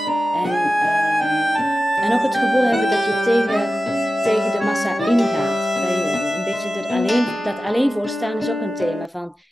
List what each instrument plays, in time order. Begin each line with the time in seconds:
Already playing: steel-string acoustic guitar G#3 G#4, harmonica B5
0.07 steel-string acoustic guitar D4, harmonica A#5
0.44 steel-string acoustic guitar E3 G#4, harmonica G#5
0.85 steel-string acoustic guitar G#3
1.21 steel-string acoustic guitar D4, harmonica G5
1.57 steel-string acoustic guitar A2 C#4, harmonica A5
1.97 steel-string acoustic guitar G3
2.34 steel-string acoustic guitar C#4, harmonica G5
2.72 steel-string acoustic guitar E3 E4, harmonica G5
2.92 steel-string acoustic guitar G4
3.12 steel-string acoustic guitar G3
3.48 steel-string acoustic guitar C#4, harmonica E5
3.86 steel-string acoustic guitar A2 C#4
4.25 steel-string acoustic guitar G3
4.61 steel-string acoustic guitar C#4, harmonica C#5
4.99 steel-string acoustic guitar E3 E4, harmonica E5
5.18 steel-string acoustic guitar G4
5.38 steel-string acoustic guitar G3
5.76 steel-string acoustic guitar C#4
6.13 steel-string acoustic guitar E2 D4
6.52 steel-string acoustic guitar G#3
6.90 steel-string acoustic guitar B3
7.08 steel-string acoustic guitar D4
7.27 steel-string acoustic guitar E3 G#4
7.67 steel-string acoustic guitar G#3
8.04 steel-string acoustic guitar D4
8.40 steel-string acoustic guitar E2 D4
8.80 steel-string acoustic guitar G#3